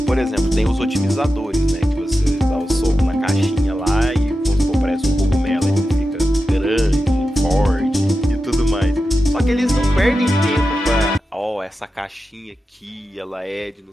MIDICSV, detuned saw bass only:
0, 0, Header, 1, 2, 480
1, 0, Start_track
1, 0, Tempo, 582524
1, 68, Time_signature, 4, 2, 24, 8
1, 9209, End_track
2, 0, Start_track
2, 0, Title_t, "Detuned saw bass"
2, 0, Program_c, 0, 39
2, 305, Note_on_c, 0, 31, 87
2, 381, Note_off_c, 0, 31, 0
2, 423, Note_on_c, 0, 31, 99
2, 574, Note_off_c, 0, 31, 0
2, 783, Note_on_c, 0, 43, 94
2, 934, Note_off_c, 0, 43, 0
2, 1262, Note_on_c, 0, 31, 78
2, 1413, Note_off_c, 0, 31, 0
2, 1741, Note_on_c, 0, 31, 90
2, 1893, Note_off_c, 0, 31, 0
2, 2224, Note_on_c, 0, 31, 87
2, 2300, Note_off_c, 0, 31, 0
2, 2343, Note_on_c, 0, 31, 103
2, 2494, Note_off_c, 0, 31, 0
2, 2706, Note_on_c, 0, 43, 97
2, 2856, Note_off_c, 0, 43, 0
2, 3189, Note_on_c, 0, 31, 75
2, 3337, Note_off_c, 0, 31, 0
2, 3668, Note_on_c, 0, 31, 91
2, 3817, Note_off_c, 0, 31, 0
2, 4149, Note_on_c, 0, 31, 92
2, 4223, Note_off_c, 0, 31, 0
2, 4266, Note_on_c, 0, 31, 99
2, 4415, Note_off_c, 0, 31, 0
2, 4629, Note_on_c, 0, 43, 100
2, 4777, Note_off_c, 0, 43, 0
2, 5106, Note_on_c, 0, 31, 79
2, 5255, Note_off_c, 0, 31, 0
2, 5583, Note_on_c, 0, 31, 95
2, 5734, Note_off_c, 0, 31, 0
2, 6063, Note_on_c, 0, 31, 89
2, 6140, Note_off_c, 0, 31, 0
2, 6184, Note_on_c, 0, 31, 103
2, 6335, Note_off_c, 0, 31, 0
2, 6544, Note_on_c, 0, 43, 97
2, 6695, Note_off_c, 0, 43, 0
2, 7023, Note_on_c, 0, 29, 82
2, 7174, Note_off_c, 0, 29, 0
2, 7506, Note_on_c, 0, 31, 76
2, 7656, Note_off_c, 0, 31, 0
2, 7984, Note_on_c, 0, 31, 96
2, 8060, Note_off_c, 0, 31, 0
2, 8102, Note_on_c, 0, 31, 101
2, 8254, Note_off_c, 0, 31, 0
2, 8466, Note_on_c, 0, 43, 92
2, 8616, Note_off_c, 0, 43, 0
2, 8944, Note_on_c, 0, 31, 80
2, 9095, Note_off_c, 0, 31, 0
2, 9209, End_track
0, 0, End_of_file